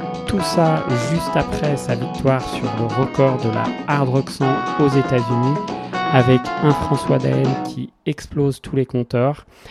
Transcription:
Already playing: tine electric piano C#3 F#3 B3 E4, tenor saxophone B3
0.01 clean electric guitar E3 A3 C#4 F#4, shekere
0.13 fingered electric bass E2, closed hi-hat, shekere
0.27 kick, closed hi-hat, shekere
0.38 clean electric guitar D#3 E3 A3 C#4 F#4, tenor saxophone E4, muted fingered electric bass stroke, open hi-hat, high conga, shekere
0.51 fingered electric bass B1, tine electric piano C#3 F#3 B3 E4, low conga, shekere
0.63 fingered electric bass A1, clean electric guitar E3 B3 C#4 G#4, tenor saxophone C#4, closed hi-hat, high conga, shekere
0.77 clean electric guitar B3 C#4 G#4, kick, closed hi-hat, shekere
0.88 fingered electric bass G#1, clean electric guitar C#3, tenor saxophone D4, closed hi-hat, high conga, shekere
1.01 clean electric guitar E3, closed hi-hat, high conga, low conga, shekere
1.13 tine electric piano C#3 F#3 B3 E4, tenor saxophone E4, muted fingered electric bass stroke, closed hi-hat, shekere
1.26 fingered electric bass G#1, clean electric guitar C#3 B3 C#4 G#4, closed hi-hat, shekere
1.39 tine electric piano C#3 F#3 B3 E4, tenor saxophone B3, closed hi-hat, shekere
1.52 clean electric guitar G#3, closed hi-hat, high conga, shekere
1.64 fingered electric bass B1, clean electric guitar E3 A3 C#4 F#4, kick, closed hi-hat, low conga, shekere
1.78 shekere
1.89 tine electric piano C#3 F#3 B3 E4, clean electric guitar F#3, closed hi-hat, high conga, shekere
2.02 clean electric guitar E3 A3 C#4 F#4, shekere
2.14 fingered electric bass E2, closed hi-hat, shekere
2.27 clean electric guitar B2, kick, closed hi-hat, shekere
2.39 clean electric guitar E3 A3 C#4 F#4, muted fingered electric bass stroke, open hi-hat, high conga, shekere
2.52 fingered electric bass B1, tine electric piano C#3 F#3 B3 E4, kick, low conga, shekere
2.64 fingered electric bass A1, clean electric guitar C#3 E3 B3 C#4 G#4, closed hi-hat, shekere
2.77 clean electric guitar D#3 B3 C#4 G#4, kick, closed hi-hat, shekere
2.89 fingered electric bass G#1, tenor saxophone F#4, closed hi-hat, high conga, shekere
3.03 clean electric guitar B2, tenor saxophone D#4, kick, high conga, low conga, shekere
3.14 tine electric piano C#3 F#3 B3 E4, tenor saxophone E4, muted fingered electric bass stroke, closed hi-hat, shekere
3.27 fingered electric bass G#1, clean electric guitar D#3 B3 C#4 G#4, closed hi-hat, shekere
3.31 tenor saxophone G#3
3.39 tine electric piano C#3 F#3 B3 E4, tenor saxophone B3, closed hi-hat, shekere
3.53 tenor saxophone E4, kick, high conga, shekere
3.64 fingered electric bass B1, clean electric guitar B2 E3 A3 C#4 F#4, tenor saxophone D#4, kick, closed hi-hat, low conga, shekere
3.78 clean electric guitar C#3, closed hi-hat, shekere
3.90 tine electric piano C#3 F#3 B3 E4, closed hi-hat, high conga, shekere
4.04 clean electric guitar C#3 A3 C#4, shekere
4.15 fingered electric bass E2, closed hi-hat, shekere
4.28 kick, closed hi-hat, shekere
4.40 clean electric guitar D#3 E3 A3 C#4 F#4, tenor saxophone F#4, muted fingered electric bass stroke, closed hi-hat, high conga, shekere
4.54 fingered electric bass B1, tine electric piano C#3 F#3 B3 E4, low conga, shekere
4.66 fingered electric bass A1, clean electric guitar E3 B3 C#4 G#4, closed hi-hat, high conga, shekere
4.79 clean electric guitar B3 C#4 G#4, kick, closed hi-hat, shekere
4.92 fingered electric bass G#1, clean electric guitar C#3, tenor saxophone F4, closed hi-hat, high conga, shekere
5.04 clean electric guitar E3, closed hi-hat, high conga, low conga, shekere
5.17 tine electric piano C#3 F#3 B3 E4, tenor saxophone E4, muted fingered electric bass stroke, closed hi-hat, shekere
5.30 fingered electric bass G#1, clean electric guitar C#3 B3 C#4 G#4, closed hi-hat, high conga, shekere
5.42 tine electric piano C#3 F#3 B3 E4, closed hi-hat, shekere
5.55 clean electric guitar G#3, closed hi-hat, shekere
5.68 fingered electric bass B1, clean electric guitar E3 A3 C#4 F#4, kick, closed hi-hat, low conga, shekere
5.82 high conga, shekere
5.92 tine electric piano C#3 F#3 B3 E4, clean electric guitar F#3, tenor saxophone F#4, closed hi-hat, high conga, shekere
6.06 clean electric guitar E3 A3 C#4 F#4, shekere
6.17 fingered electric bass E2, closed hi-hat, shekere
6.32 clean electric guitar B2, kick, closed hi-hat, shekere
6.43 clean electric guitar E3 A3 C#4 F#4, tenor saxophone F4, muted fingered electric bass stroke, closed hi-hat, high conga, shekere
6.56 fingered electric bass B1, tine electric piano C#3 F#3 B3 E4, kick, shekere
6.68 fingered electric bass A1, clean electric guitar C#3 E3 B3 C#4 G#4, tenor saxophone E4, closed hi-hat, high conga, shekere
6.81 clean electric guitar D#3 B3 C#4 G#4, kick, closed hi-hat, shekere
6.94 fingered electric bass G#1, closed hi-hat, high conga, shekere
7.07 clean electric guitar B2, kick, high conga, low conga, shekere
7.19 tine electric piano C#3 F#3 B3 E4, muted fingered electric bass stroke, closed hi-hat, high conga, shekere
7.32 fingered electric bass G#1, clean electric guitar D#3 B3 C#4 G#4, closed hi-hat, shekere
7.44 fingered electric bass B1, clean electric guitar B2 F#3 B3 D#4 F#4, tine electric piano C#3 F#3 B3 D#4, kick, crash, low conga, shekere

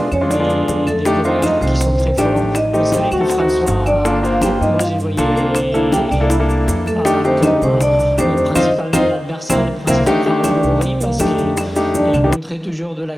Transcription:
Already playing: vibraphone D5
0.12 upright bass F2, trombone C#4, vibraphone C#5, high conga, claves, maracas
0.21 grand piano G#3 C#4 D4 F4
0.30 trombone D4, vibraphone D5, high bongo, high conga, maracas
0.40 grand piano G#3 B3 D4 F4
0.49 high bongo, high conga, maracas
0.68 upright bass F2, high bongo, low bongo, high conga, maracas
0.87 trombone A3, vibraphone A4, high bongo, high conga, claves, maracas
1.05 grand piano A3 D4 D#4 G4, high bongo, high conga, maracas
1.24 grand piano A3 D4 D#4 F4, trombone C4, vibraphone C5, high conga, maracas
1.42 trombone D#4, vibraphone D#5, high bongo, high conga, claves, maracas
1.61 upright bass C2, trombone C4, vibraphone C5, high conga, maracas
1.80 high bongo, high conga, maracas
1.99 high bongo, high conga, maracas
2.17 upright bass A1, grand piano D#3 A3 D4 G4, trombone D4, vibraphone D5, high bongo, low bongo, high conga, claves, maracas
2.36 high bongo, high conga, maracas
2.55 trombone D#4, vibraphone D#5, high bongo, high conga, claves, maracas
2.73 grand piano A3 C4 D#4 G4, high conga, maracas
2.92 trombone G4, vibraphone G5, high bongo, high conga, maracas
3.11 upright bass D2, trombone F#4, vibraphone F#5, high conga, claves, maracas
3.20 grand piano A3 C4 D#4 A4
3.30 high bongo, high conga, maracas
3.39 grand piano A3 C4 D#4 F#4
3.48 high bongo, high conga, maracas
3.67 upright bass G1, high bongo, low bongo, high conga, maracas
3.86 trombone D4, vibraphone D5, high bongo, high conga, claves, maracas
4.05 grand piano A#3 D4 F4 A4, high bongo, high conga, maracas
4.23 grand piano A#3 D4 F4 C5, trombone F4, vibraphone F5, high conga, maracas
4.41 trombone G4, vibraphone G5, high bongo, high conga, claves, maracas
4.61 upright bass G2, trombone D#4, vibraphone D#5, high conga, maracas
4.79 trombone F4, vibraphone F5, high bongo, high conga, maracas
4.99 high bongo, high conga, maracas
5.17 upright bass C2, grand piano A#3 D4 F4 A4, high bongo, low bongo, high conga, claves, maracas
5.29 trombone A#3, vibraphone A#4
5.36 trombone C4, vibraphone C5, high bongo, maracas
5.55 high bongo, high conga, claves, maracas
5.72 grand piano A#3 D4 E4 A4, trombone E4, vibraphone E5, high conga, maracas
5.92 trombone G4, vibraphone G5, high bongo, high conga, maracas
6.11 upright bass C2, trombone D4, vibraphone D5, high conga, claves, maracas
6.20 grand piano A#3 D4 E4 A4
6.30 trombone E4, vibraphone E5, high bongo, high conga, maracas
6.40 grand piano A#3 D4 E4 A4
6.49 high bongo, high conga, maracas
6.68 upright bass F2, high bongo, low bongo, high conga, maracas
6.86 trombone A3, vibraphone A4, high bongo, high conga, claves, maracas
7.05 grand piano A3 D4 D#4 G4, high bongo, high conga, maracas
7.24 grand piano A3 D4 D#4 G4, trombone C4, vibraphone C5, high conga, maracas
7.43 trombone D#4, vibraphone D#5, high bongo, high conga, claves, maracas
7.61 upright bass C2, trombone C4, vibraphone C5, high conga, maracas
7.81 trombone D4, vibraphone D5, high bongo, high conga, maracas
7.99 high bongo, high conga, maracas
8.18 upright bass F2, grand piano A3 D4 D#4 G4, trombone C4, vibraphone C5, high bongo, low bongo, high conga, claves, maracas
8.37 high bongo, high conga, maracas
8.55 upright bass F2, trombone C4, grand piano C4 D#4 F4, vibraphone C5 D#5 F5, low bongo, high conga, claves, maracas
8.93 upright bass F2, grand piano C4 D#4 F4, trombone C4, vibraphone C5 D#5 F5, low bongo, high conga, claves, maracas
9.49 upright bass C2, grand piano A#3 C4 E4, trombone C4, vibraphone A#4 C5 E5, low bongo, high conga, claves, maracas
9.87 upright bass C2, grand piano A#3 C4 E4, trombone C4, vibraphone A#4 C5 E5, low bongo, high conga, claves, maracas
10.06 grand piano A3 D4 D#4 G4, high bongo, high conga, maracas
10.25 grand piano D#3 A3 D4 G4, high bongo, high conga
10.44 trombone D4, high bongo, high conga, claves, maracas
10.63 upright bass C2, high conga, maracas
10.81 trombone C4, high bongo, high conga, maracas
11.01 trombone A#3, high bongo, high conga, maracas
11.19 upright bass F2, grand piano A3 D4 D#4 G4, trombone A3, high bongo, low bongo, high conga, claves, maracas
11.38 high bongo, high conga, maracas
11.57 trombone G3, high bongo, high conga, claves, maracas
11.76 grand piano A3 D4 D#4 G4, high bongo, high conga, maracas
11.95 trombone D4, high bongo, high conga, maracas
12.14 upright bass C2, high conga, low conga, claves, maracas
12.24 grand piano A3 D4 D#4 G4
12.32 trombone C4, high bongo, high conga, low conga, maracas

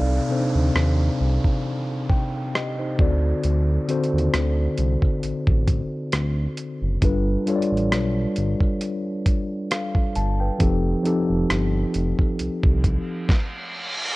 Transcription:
Already playing: analog synth bass C2, tine electric piano C3 C4 D#4 A4 D5 F5, downlifter
0.29 tine electric piano C3 C4 D4 A4 C5
0.37 tine electric piano D#4
0.55 analog synth bass D2
0.75 analog synth bass D#2, cross-stick
1.20 analog synth bass C2
1.44 kick
2.09 tine electric piano G5, kick
2.55 tine electric piano G4 D#5, cross-stick
2.79 tine electric piano D#4 C5
2.98 analog synth bass D2, tine electric piano D3 C4 F#4 A4 D5, kick
3.44 analog synth bass D2, closed hi-hat
3.88 tine electric piano D3 C4 F#4 A4 C5, closed hi-hat
4.04 closed hi-hat
4.13 analog synth bass D#2
4.18 closed hi-hat
4.34 analog synth bass D2, cross-stick, closed hi-hat
4.78 analog synth bass C2, closed hi-hat
5.02 kick
5.23 analog synth bass A1, closed hi-hat
5.47 analog synth bass A1, kick
5.68 kick, closed hi-hat
6.13 analog synth bass D2, cross-stick, closed hi-hat
6.57 closed hi-hat
6.82 analog synth bass F#1
7.01 analog synth bass G1, tine electric piano G3 D4 F4 A4 B4, kick, closed hi-hat
7.46 tine electric piano G3 D4 F4 A4 C#5, closed hi-hat
7.56 tine electric piano D5
7.62 closed hi-hat
7.72 analog synth bass A1
7.77 closed hi-hat
7.92 analog synth bass B1, cross-stick, closed hi-hat
8.36 analog synth bass G1, closed hi-hat
8.61 kick
8.81 closed hi-hat
9.26 kick, closed hi-hat
9.71 tine electric piano A4 F5, cross-stick, closed hi-hat
9.95 kick
10.15 analog synth bass G1, tine electric piano A5, closed hi-hat
10.40 tine electric piano B4 G5
10.59 analog synth bass F1, tine electric piano F3 C4 D#4 G4 A4, kick, closed hi-hat
11.03 tine electric piano F3 C4 D#4 G4 A4, closed hi-hat
11.30 analog synth bass F1
11.50 analog synth bass G1, cross-stick, closed hi-hat
11.94 analog synth bass F1, closed hi-hat
12.19 kick
12.39 analog synth bass C2, closed hi-hat, reverse cymbal
12.63 analog synth bass C2, kick
12.84 kick, closed hi-hat
13.29 kick, snare

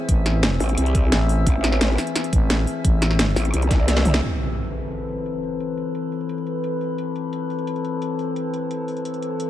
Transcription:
Already playing: synth drone E3 C4 G#4 E5
0.09 fm bass A1, kick, closed hi-hat
0.26 snare, closed hi-hat
0.43 snare, closed hi-hat
0.60 wobble bass A1, open hi-hat
0.69 closed hi-hat
0.78 wobble bass C2, closed hi-hat
0.86 closed hi-hat
0.95 kick, closed hi-hat
1.12 fm bass A1, snare, closed hi-hat
1.29 open hi-hat
1.47 wobble bass A1, kick, closed hi-hat
1.64 snare, closed hi-hat
1.72 snare
1.81 snare, closed hi-hat
1.98 snare, open hi-hat
2.07 closed hi-hat
2.16 snare, closed hi-hat
2.24 closed hi-hat
2.33 fm bass A1, kick, closed hi-hat
2.50 snare, closed hi-hat
2.67 open hi-hat
2.85 fm bass A1, kick, closed hi-hat
3.02 snare, closed hi-hat
3.11 snare
3.19 snare, closed hi-hat
3.36 wobble bass A1, snare, open hi-hat
3.45 closed hi-hat
3.54 wobble bass C2, closed hi-hat
3.62 closed hi-hat
3.71 kick, snare, closed hi-hat
3.88 snare, closed hi-hat
3.97 snare
4.05 wobble bass C2, open hi-hat, mid tom
4.14 snare, closed hi-hat
4.22 synth drone E3 C4 A4 B4, impact
4.57 closed hi-hat
4.91 closed hi-hat
5.00 closed hi-hat
5.09 closed hi-hat
5.26 closed hi-hat
5.43 open hi-hat
5.60 closed hi-hat
5.78 closed hi-hat
5.95 closed hi-hat
6.12 open hi-hat
6.21 closed hi-hat
6.29 closed hi-hat
6.38 closed hi-hat
6.47 closed hi-hat
6.64 closed hi-hat
6.81 open hi-hat
6.98 closed hi-hat
7.16 closed hi-hat
7.33 closed hi-hat
7.50 open hi-hat
7.59 closed hi-hat
7.67 closed hi-hat
7.76 closed hi-hat
7.85 closed hi-hat
8.02 closed hi-hat
8.19 open hi-hat
8.36 closed hi-hat
8.54 closed hi-hat
8.71 closed hi-hat
8.88 open hi-hat
8.97 closed hi-hat
9.05 closed hi-hat
9.14 closed hi-hat
9.22 closed hi-hat
9.40 closed hi-hat

